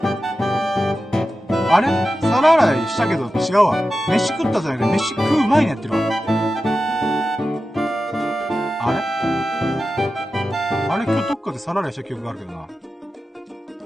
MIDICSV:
0, 0, Header, 1, 3, 480
1, 0, Start_track
1, 0, Key_signature, 2, "major"
1, 0, Tempo, 368324
1, 38, Time_signature, 3, 2, 24, 8
1, 10102, Key_signature, -1, "minor"
1, 14767, End_track
2, 0, Start_track
2, 0, Title_t, "Bandoneon"
2, 0, Program_c, 0, 23
2, 56, Note_on_c, 0, 79, 85
2, 63, Note_on_c, 0, 74, 65
2, 159, Note_off_c, 0, 79, 0
2, 164, Note_off_c, 0, 74, 0
2, 295, Note_on_c, 0, 81, 78
2, 303, Note_on_c, 0, 78, 62
2, 397, Note_off_c, 0, 81, 0
2, 404, Note_off_c, 0, 78, 0
2, 532, Note_on_c, 0, 79, 82
2, 534, Note_on_c, 0, 74, 63
2, 1189, Note_off_c, 0, 79, 0
2, 1190, Note_off_c, 0, 74, 0
2, 1970, Note_on_c, 0, 76, 91
2, 1979, Note_on_c, 0, 71, 67
2, 2182, Note_on_c, 0, 83, 92
2, 2185, Note_off_c, 0, 71, 0
2, 2204, Note_off_c, 0, 76, 0
2, 2204, Note_on_c, 0, 79, 72
2, 2291, Note_off_c, 0, 83, 0
2, 2307, Note_off_c, 0, 79, 0
2, 2426, Note_on_c, 0, 81, 88
2, 2449, Note_on_c, 0, 78, 72
2, 2648, Note_off_c, 0, 81, 0
2, 2660, Note_off_c, 0, 78, 0
2, 2660, Note_on_c, 0, 79, 81
2, 2677, Note_on_c, 0, 76, 68
2, 2769, Note_off_c, 0, 79, 0
2, 2782, Note_off_c, 0, 76, 0
2, 2903, Note_on_c, 0, 81, 94
2, 2926, Note_on_c, 0, 76, 75
2, 3126, Note_off_c, 0, 81, 0
2, 3138, Note_off_c, 0, 76, 0
2, 3143, Note_on_c, 0, 83, 86
2, 3162, Note_on_c, 0, 79, 70
2, 3250, Note_off_c, 0, 83, 0
2, 3266, Note_off_c, 0, 79, 0
2, 3384, Note_on_c, 0, 81, 81
2, 3407, Note_on_c, 0, 76, 64
2, 4054, Note_off_c, 0, 81, 0
2, 4067, Note_off_c, 0, 76, 0
2, 4844, Note_on_c, 0, 78, 83
2, 4848, Note_on_c, 0, 74, 63
2, 4947, Note_off_c, 0, 78, 0
2, 4950, Note_off_c, 0, 74, 0
2, 5089, Note_on_c, 0, 81, 73
2, 5093, Note_on_c, 0, 85, 86
2, 5300, Note_off_c, 0, 81, 0
2, 5325, Note_off_c, 0, 85, 0
2, 5328, Note_on_c, 0, 78, 58
2, 5335, Note_on_c, 0, 83, 78
2, 5539, Note_off_c, 0, 78, 0
2, 5565, Note_off_c, 0, 83, 0
2, 5575, Note_on_c, 0, 76, 54
2, 5580, Note_on_c, 0, 79, 65
2, 5675, Note_off_c, 0, 76, 0
2, 5679, Note_off_c, 0, 79, 0
2, 6273, Note_on_c, 0, 81, 84
2, 6286, Note_on_c, 0, 74, 67
2, 6489, Note_off_c, 0, 81, 0
2, 6496, Note_off_c, 0, 74, 0
2, 6509, Note_on_c, 0, 88, 96
2, 6523, Note_on_c, 0, 85, 70
2, 6614, Note_off_c, 0, 88, 0
2, 6625, Note_off_c, 0, 85, 0
2, 6749, Note_on_c, 0, 86, 83
2, 6770, Note_on_c, 0, 83, 61
2, 6974, Note_off_c, 0, 83, 0
2, 6989, Note_off_c, 0, 86, 0
2, 6994, Note_on_c, 0, 83, 71
2, 7011, Note_on_c, 0, 79, 55
2, 7098, Note_off_c, 0, 83, 0
2, 7111, Note_off_c, 0, 79, 0
2, 7705, Note_on_c, 0, 76, 88
2, 7720, Note_on_c, 0, 73, 69
2, 7923, Note_off_c, 0, 76, 0
2, 7931, Note_off_c, 0, 73, 0
2, 7941, Note_on_c, 0, 83, 92
2, 7952, Note_on_c, 0, 79, 72
2, 8048, Note_off_c, 0, 83, 0
2, 8056, Note_off_c, 0, 79, 0
2, 8172, Note_on_c, 0, 81, 80
2, 8179, Note_on_c, 0, 76, 65
2, 8512, Note_off_c, 0, 76, 0
2, 8536, Note_on_c, 0, 79, 78
2, 8544, Note_off_c, 0, 81, 0
2, 8546, Note_on_c, 0, 76, 58
2, 8590, Note_off_c, 0, 79, 0
2, 8598, Note_off_c, 0, 76, 0
2, 8666, Note_on_c, 0, 81, 84
2, 8676, Note_on_c, 0, 78, 69
2, 9572, Note_off_c, 0, 81, 0
2, 9577, Note_off_c, 0, 78, 0
2, 10119, Note_on_c, 0, 77, 70
2, 10120, Note_on_c, 0, 74, 51
2, 10559, Note_off_c, 0, 77, 0
2, 10560, Note_off_c, 0, 74, 0
2, 10593, Note_on_c, 0, 77, 67
2, 10605, Note_on_c, 0, 74, 53
2, 11043, Note_off_c, 0, 74, 0
2, 11061, Note_off_c, 0, 77, 0
2, 11071, Note_on_c, 0, 81, 65
2, 11080, Note_on_c, 0, 77, 52
2, 11515, Note_off_c, 0, 81, 0
2, 11520, Note_off_c, 0, 77, 0
2, 11556, Note_on_c, 0, 79, 81
2, 11567, Note_on_c, 0, 76, 63
2, 12708, Note_off_c, 0, 76, 0
2, 12755, Note_on_c, 0, 81, 70
2, 12769, Note_on_c, 0, 77, 52
2, 12790, Note_off_c, 0, 79, 0
2, 12983, Note_off_c, 0, 77, 0
2, 12993, Note_on_c, 0, 79, 79
2, 12999, Note_off_c, 0, 81, 0
2, 13006, Note_on_c, 0, 74, 59
2, 13100, Note_off_c, 0, 79, 0
2, 13110, Note_off_c, 0, 74, 0
2, 13223, Note_on_c, 0, 79, 68
2, 13237, Note_on_c, 0, 76, 54
2, 13333, Note_off_c, 0, 79, 0
2, 13343, Note_off_c, 0, 76, 0
2, 13463, Note_on_c, 0, 83, 76
2, 13474, Note_on_c, 0, 79, 63
2, 13573, Note_off_c, 0, 83, 0
2, 13581, Note_off_c, 0, 79, 0
2, 13710, Note_on_c, 0, 81, 86
2, 13723, Note_on_c, 0, 77, 59
2, 14158, Note_off_c, 0, 81, 0
2, 14165, Note_off_c, 0, 77, 0
2, 14200, Note_on_c, 0, 79, 71
2, 14204, Note_on_c, 0, 76, 58
2, 14306, Note_off_c, 0, 79, 0
2, 14309, Note_off_c, 0, 76, 0
2, 14433, Note_on_c, 0, 76, 84
2, 14436, Note_on_c, 0, 73, 62
2, 14767, Note_off_c, 0, 73, 0
2, 14767, Note_off_c, 0, 76, 0
2, 14767, End_track
3, 0, Start_track
3, 0, Title_t, "Nylon-string guitar"
3, 0, Program_c, 1, 24
3, 32, Note_on_c, 1, 43, 72
3, 39, Note_on_c, 1, 47, 75
3, 39, Note_on_c, 1, 50, 71
3, 39, Note_on_c, 1, 55, 78
3, 45, Note_on_c, 1, 59, 73
3, 47, Note_on_c, 1, 67, 82
3, 151, Note_off_c, 1, 43, 0
3, 154, Note_off_c, 1, 55, 0
3, 155, Note_off_c, 1, 47, 0
3, 155, Note_off_c, 1, 50, 0
3, 158, Note_off_c, 1, 59, 0
3, 158, Note_off_c, 1, 67, 0
3, 502, Note_on_c, 1, 43, 51
3, 504, Note_on_c, 1, 47, 60
3, 510, Note_on_c, 1, 55, 64
3, 511, Note_on_c, 1, 50, 60
3, 515, Note_on_c, 1, 59, 58
3, 517, Note_on_c, 1, 67, 61
3, 728, Note_off_c, 1, 43, 0
3, 729, Note_off_c, 1, 47, 0
3, 732, Note_off_c, 1, 55, 0
3, 733, Note_off_c, 1, 50, 0
3, 735, Note_off_c, 1, 59, 0
3, 735, Note_off_c, 1, 67, 0
3, 986, Note_on_c, 1, 47, 63
3, 987, Note_on_c, 1, 43, 59
3, 989, Note_on_c, 1, 50, 62
3, 994, Note_on_c, 1, 55, 65
3, 995, Note_on_c, 1, 59, 61
3, 997, Note_on_c, 1, 67, 76
3, 1208, Note_off_c, 1, 47, 0
3, 1209, Note_off_c, 1, 43, 0
3, 1210, Note_off_c, 1, 50, 0
3, 1212, Note_off_c, 1, 55, 0
3, 1213, Note_off_c, 1, 59, 0
3, 1214, Note_off_c, 1, 67, 0
3, 1464, Note_on_c, 1, 43, 72
3, 1468, Note_on_c, 1, 47, 81
3, 1469, Note_on_c, 1, 54, 85
3, 1472, Note_on_c, 1, 59, 84
3, 1472, Note_on_c, 1, 64, 83
3, 1473, Note_on_c, 1, 55, 87
3, 1582, Note_off_c, 1, 43, 0
3, 1584, Note_off_c, 1, 47, 0
3, 1585, Note_off_c, 1, 54, 0
3, 1586, Note_off_c, 1, 59, 0
3, 1586, Note_off_c, 1, 64, 0
3, 1587, Note_off_c, 1, 55, 0
3, 1939, Note_on_c, 1, 43, 54
3, 1942, Note_on_c, 1, 47, 67
3, 1944, Note_on_c, 1, 54, 59
3, 1947, Note_on_c, 1, 55, 52
3, 1948, Note_on_c, 1, 59, 59
3, 1948, Note_on_c, 1, 64, 62
3, 2163, Note_off_c, 1, 43, 0
3, 2164, Note_off_c, 1, 47, 0
3, 2165, Note_off_c, 1, 54, 0
3, 2167, Note_off_c, 1, 55, 0
3, 2167, Note_off_c, 1, 59, 0
3, 2168, Note_off_c, 1, 64, 0
3, 2417, Note_on_c, 1, 43, 63
3, 2420, Note_on_c, 1, 47, 63
3, 2424, Note_on_c, 1, 55, 67
3, 2425, Note_on_c, 1, 54, 69
3, 2428, Note_on_c, 1, 59, 63
3, 2431, Note_on_c, 1, 64, 71
3, 2641, Note_off_c, 1, 43, 0
3, 2643, Note_off_c, 1, 47, 0
3, 2645, Note_off_c, 1, 55, 0
3, 2646, Note_off_c, 1, 54, 0
3, 2647, Note_off_c, 1, 59, 0
3, 2648, Note_off_c, 1, 64, 0
3, 2896, Note_on_c, 1, 45, 71
3, 2896, Note_on_c, 1, 52, 75
3, 2898, Note_on_c, 1, 57, 72
3, 2899, Note_on_c, 1, 61, 86
3, 2901, Note_on_c, 1, 64, 84
3, 3016, Note_off_c, 1, 45, 0
3, 3016, Note_off_c, 1, 52, 0
3, 3017, Note_off_c, 1, 57, 0
3, 3018, Note_off_c, 1, 61, 0
3, 3019, Note_off_c, 1, 64, 0
3, 3382, Note_on_c, 1, 45, 60
3, 3392, Note_on_c, 1, 52, 52
3, 3393, Note_on_c, 1, 57, 61
3, 3394, Note_on_c, 1, 61, 63
3, 3396, Note_on_c, 1, 64, 60
3, 3604, Note_off_c, 1, 45, 0
3, 3609, Note_off_c, 1, 52, 0
3, 3609, Note_off_c, 1, 57, 0
3, 3610, Note_off_c, 1, 61, 0
3, 3611, Note_off_c, 1, 64, 0
3, 3875, Note_on_c, 1, 45, 54
3, 3878, Note_on_c, 1, 52, 61
3, 3879, Note_on_c, 1, 57, 61
3, 3882, Note_on_c, 1, 61, 66
3, 3883, Note_on_c, 1, 64, 69
3, 4091, Note_off_c, 1, 45, 0
3, 4093, Note_off_c, 1, 52, 0
3, 4093, Note_off_c, 1, 57, 0
3, 4095, Note_off_c, 1, 61, 0
3, 4095, Note_off_c, 1, 64, 0
3, 4353, Note_on_c, 1, 47, 71
3, 4363, Note_on_c, 1, 59, 77
3, 4365, Note_on_c, 1, 54, 72
3, 4365, Note_on_c, 1, 62, 84
3, 4370, Note_on_c, 1, 66, 83
3, 4466, Note_off_c, 1, 47, 0
3, 4471, Note_off_c, 1, 59, 0
3, 4472, Note_off_c, 1, 54, 0
3, 4472, Note_off_c, 1, 62, 0
3, 4474, Note_off_c, 1, 66, 0
3, 4831, Note_on_c, 1, 47, 53
3, 4833, Note_on_c, 1, 54, 56
3, 4838, Note_on_c, 1, 59, 59
3, 4841, Note_on_c, 1, 62, 60
3, 4844, Note_on_c, 1, 66, 60
3, 5049, Note_off_c, 1, 47, 0
3, 5050, Note_off_c, 1, 54, 0
3, 5052, Note_off_c, 1, 59, 0
3, 5054, Note_off_c, 1, 62, 0
3, 5055, Note_off_c, 1, 66, 0
3, 5311, Note_on_c, 1, 47, 67
3, 5311, Note_on_c, 1, 54, 70
3, 5318, Note_on_c, 1, 62, 67
3, 5320, Note_on_c, 1, 59, 61
3, 5326, Note_on_c, 1, 66, 65
3, 5528, Note_off_c, 1, 47, 0
3, 5528, Note_off_c, 1, 54, 0
3, 5532, Note_off_c, 1, 59, 0
3, 5532, Note_off_c, 1, 62, 0
3, 5535, Note_off_c, 1, 66, 0
3, 5775, Note_on_c, 1, 43, 77
3, 5783, Note_on_c, 1, 45, 73
3, 5785, Note_on_c, 1, 50, 75
3, 5785, Note_on_c, 1, 55, 78
3, 5789, Note_on_c, 1, 59, 82
3, 5789, Note_on_c, 1, 67, 76
3, 5895, Note_off_c, 1, 43, 0
3, 5899, Note_off_c, 1, 45, 0
3, 5900, Note_off_c, 1, 50, 0
3, 5900, Note_off_c, 1, 55, 0
3, 5902, Note_off_c, 1, 59, 0
3, 5903, Note_off_c, 1, 67, 0
3, 6251, Note_on_c, 1, 43, 57
3, 6257, Note_on_c, 1, 45, 60
3, 6261, Note_on_c, 1, 50, 57
3, 6261, Note_on_c, 1, 55, 60
3, 6264, Note_on_c, 1, 59, 62
3, 6264, Note_on_c, 1, 67, 60
3, 6476, Note_off_c, 1, 43, 0
3, 6479, Note_off_c, 1, 45, 0
3, 6481, Note_off_c, 1, 50, 0
3, 6481, Note_off_c, 1, 55, 0
3, 6483, Note_off_c, 1, 59, 0
3, 6483, Note_off_c, 1, 67, 0
3, 6733, Note_on_c, 1, 43, 60
3, 6740, Note_on_c, 1, 45, 62
3, 6742, Note_on_c, 1, 50, 61
3, 6743, Note_on_c, 1, 55, 63
3, 6747, Note_on_c, 1, 59, 69
3, 6751, Note_on_c, 1, 67, 75
3, 6956, Note_off_c, 1, 43, 0
3, 6960, Note_off_c, 1, 45, 0
3, 6961, Note_off_c, 1, 50, 0
3, 6961, Note_off_c, 1, 55, 0
3, 6963, Note_off_c, 1, 59, 0
3, 6965, Note_off_c, 1, 67, 0
3, 7220, Note_on_c, 1, 45, 71
3, 7224, Note_on_c, 1, 52, 80
3, 7225, Note_on_c, 1, 57, 77
3, 7231, Note_on_c, 1, 61, 79
3, 7234, Note_on_c, 1, 64, 82
3, 7335, Note_off_c, 1, 45, 0
3, 7337, Note_off_c, 1, 52, 0
3, 7338, Note_off_c, 1, 57, 0
3, 7340, Note_off_c, 1, 61, 0
3, 7342, Note_off_c, 1, 64, 0
3, 7702, Note_on_c, 1, 45, 58
3, 7707, Note_on_c, 1, 57, 60
3, 7711, Note_on_c, 1, 52, 51
3, 7713, Note_on_c, 1, 64, 60
3, 7716, Note_on_c, 1, 61, 64
3, 7920, Note_off_c, 1, 45, 0
3, 7923, Note_off_c, 1, 57, 0
3, 7925, Note_off_c, 1, 52, 0
3, 7926, Note_off_c, 1, 64, 0
3, 7927, Note_off_c, 1, 61, 0
3, 8172, Note_on_c, 1, 45, 66
3, 8176, Note_on_c, 1, 52, 62
3, 8183, Note_on_c, 1, 57, 66
3, 8186, Note_on_c, 1, 61, 65
3, 8189, Note_on_c, 1, 64, 69
3, 8395, Note_off_c, 1, 45, 0
3, 8397, Note_off_c, 1, 52, 0
3, 8400, Note_off_c, 1, 57, 0
3, 8402, Note_off_c, 1, 61, 0
3, 8404, Note_off_c, 1, 64, 0
3, 8652, Note_on_c, 1, 50, 76
3, 8657, Note_on_c, 1, 57, 82
3, 8664, Note_on_c, 1, 62, 76
3, 8664, Note_on_c, 1, 66, 82
3, 8771, Note_off_c, 1, 50, 0
3, 8774, Note_off_c, 1, 57, 0
3, 8777, Note_off_c, 1, 62, 0
3, 8777, Note_off_c, 1, 66, 0
3, 9137, Note_on_c, 1, 50, 58
3, 9145, Note_on_c, 1, 57, 54
3, 9146, Note_on_c, 1, 62, 59
3, 9151, Note_on_c, 1, 66, 56
3, 9359, Note_off_c, 1, 50, 0
3, 9363, Note_off_c, 1, 57, 0
3, 9364, Note_off_c, 1, 62, 0
3, 9366, Note_off_c, 1, 66, 0
3, 9622, Note_on_c, 1, 50, 64
3, 9622, Note_on_c, 1, 57, 65
3, 9628, Note_on_c, 1, 62, 64
3, 9632, Note_on_c, 1, 66, 62
3, 9844, Note_off_c, 1, 50, 0
3, 9844, Note_off_c, 1, 57, 0
3, 9846, Note_off_c, 1, 62, 0
3, 9849, Note_off_c, 1, 66, 0
3, 10098, Note_on_c, 1, 50, 59
3, 10103, Note_on_c, 1, 57, 60
3, 10107, Note_on_c, 1, 62, 66
3, 10110, Note_on_c, 1, 65, 62
3, 10218, Note_off_c, 1, 50, 0
3, 10220, Note_off_c, 1, 57, 0
3, 10222, Note_off_c, 1, 62, 0
3, 10224, Note_off_c, 1, 65, 0
3, 10582, Note_on_c, 1, 50, 46
3, 10586, Note_on_c, 1, 57, 49
3, 10592, Note_on_c, 1, 65, 54
3, 10595, Note_on_c, 1, 62, 54
3, 10805, Note_off_c, 1, 50, 0
3, 10807, Note_off_c, 1, 57, 0
3, 10810, Note_off_c, 1, 65, 0
3, 10812, Note_off_c, 1, 62, 0
3, 11061, Note_on_c, 1, 50, 48
3, 11067, Note_on_c, 1, 57, 51
3, 11073, Note_on_c, 1, 62, 57
3, 11077, Note_on_c, 1, 65, 59
3, 11285, Note_off_c, 1, 50, 0
3, 11288, Note_off_c, 1, 57, 0
3, 11291, Note_off_c, 1, 62, 0
3, 11293, Note_off_c, 1, 65, 0
3, 11542, Note_on_c, 1, 40, 63
3, 11546, Note_on_c, 1, 48, 69
3, 11547, Note_on_c, 1, 52, 74
3, 11549, Note_on_c, 1, 55, 58
3, 11550, Note_on_c, 1, 60, 66
3, 11556, Note_on_c, 1, 64, 75
3, 11662, Note_off_c, 1, 40, 0
3, 11664, Note_off_c, 1, 48, 0
3, 11664, Note_off_c, 1, 52, 0
3, 11665, Note_off_c, 1, 55, 0
3, 11666, Note_off_c, 1, 60, 0
3, 11669, Note_off_c, 1, 64, 0
3, 12019, Note_on_c, 1, 40, 51
3, 12021, Note_on_c, 1, 48, 46
3, 12024, Note_on_c, 1, 55, 48
3, 12027, Note_on_c, 1, 52, 48
3, 12030, Note_on_c, 1, 64, 48
3, 12031, Note_on_c, 1, 60, 56
3, 12246, Note_off_c, 1, 40, 0
3, 12246, Note_off_c, 1, 48, 0
3, 12248, Note_off_c, 1, 55, 0
3, 12249, Note_off_c, 1, 52, 0
3, 12251, Note_off_c, 1, 64, 0
3, 12252, Note_off_c, 1, 60, 0
3, 12515, Note_on_c, 1, 40, 49
3, 12522, Note_on_c, 1, 48, 53
3, 12522, Note_on_c, 1, 55, 55
3, 12524, Note_on_c, 1, 52, 59
3, 12526, Note_on_c, 1, 64, 63
3, 12528, Note_on_c, 1, 60, 56
3, 12734, Note_off_c, 1, 40, 0
3, 12737, Note_off_c, 1, 48, 0
3, 12737, Note_off_c, 1, 55, 0
3, 12738, Note_off_c, 1, 52, 0
3, 12739, Note_off_c, 1, 64, 0
3, 12740, Note_off_c, 1, 60, 0
3, 12993, Note_on_c, 1, 47, 70
3, 12994, Note_on_c, 1, 43, 69
3, 12996, Note_on_c, 1, 50, 59
3, 12998, Note_on_c, 1, 55, 67
3, 13000, Note_on_c, 1, 59, 73
3, 13003, Note_on_c, 1, 67, 80
3, 13109, Note_off_c, 1, 43, 0
3, 13109, Note_off_c, 1, 47, 0
3, 13110, Note_off_c, 1, 50, 0
3, 13111, Note_off_c, 1, 55, 0
3, 13112, Note_off_c, 1, 59, 0
3, 13114, Note_off_c, 1, 67, 0
3, 13461, Note_on_c, 1, 43, 52
3, 13464, Note_on_c, 1, 50, 49
3, 13467, Note_on_c, 1, 59, 58
3, 13468, Note_on_c, 1, 47, 53
3, 13472, Note_on_c, 1, 55, 49
3, 13473, Note_on_c, 1, 67, 58
3, 13688, Note_off_c, 1, 43, 0
3, 13689, Note_off_c, 1, 50, 0
3, 13690, Note_off_c, 1, 59, 0
3, 13691, Note_off_c, 1, 47, 0
3, 13693, Note_off_c, 1, 55, 0
3, 13693, Note_off_c, 1, 67, 0
3, 13947, Note_on_c, 1, 43, 52
3, 13948, Note_on_c, 1, 47, 52
3, 13955, Note_on_c, 1, 50, 54
3, 13956, Note_on_c, 1, 59, 60
3, 13957, Note_on_c, 1, 55, 57
3, 13960, Note_on_c, 1, 67, 61
3, 14171, Note_off_c, 1, 43, 0
3, 14172, Note_off_c, 1, 47, 0
3, 14176, Note_off_c, 1, 50, 0
3, 14176, Note_off_c, 1, 55, 0
3, 14176, Note_off_c, 1, 59, 0
3, 14178, Note_off_c, 1, 67, 0
3, 14421, Note_on_c, 1, 45, 69
3, 14422, Note_on_c, 1, 52, 64
3, 14423, Note_on_c, 1, 57, 69
3, 14426, Note_on_c, 1, 61, 70
3, 14431, Note_on_c, 1, 64, 74
3, 14544, Note_off_c, 1, 45, 0
3, 14545, Note_off_c, 1, 52, 0
3, 14545, Note_off_c, 1, 57, 0
3, 14547, Note_off_c, 1, 61, 0
3, 14549, Note_off_c, 1, 64, 0
3, 14767, End_track
0, 0, End_of_file